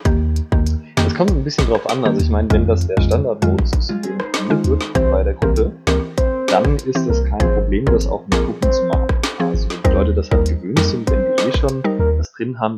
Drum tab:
HH |x-x-x-x-x-x-x-x-|x-x-x-x-x-x-x-x-|x---x---x---x---|x---x---x---x---|
SD |------o---oro---|-----------ro--o|------o---or----|------o----ro--o|
BD |o--o----o-o-----|o--o---oo-------|o--o----o--o----|o--o----o-oo----|

HH |x---x---x---x---|
SD |------o---or----|
BD |o--o----o--o----|